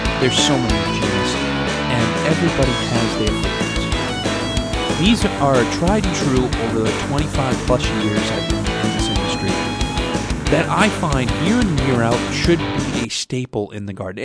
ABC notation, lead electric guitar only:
X:1
M:4/4
L:1/16
Q:1/4=184
K:A
V:1 name="Lead electric guitar"
z2 f6 e2 B6- | B12 z4 | [K:Amix] c2 e4 d2 c2 e2 c2 c2 | e2 f2 e2 e4 f2 ^g3 z |
z16 | z16 | z2 c4 e2 e2 f4 g2 | ^g12- g2 z2 |
z16 | z16 |]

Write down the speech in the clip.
there's so many genus, and everybody has their favorites. These are tried and true over the 25 plus years I've been in this industry that I find year in and year out should be a staple in the garden.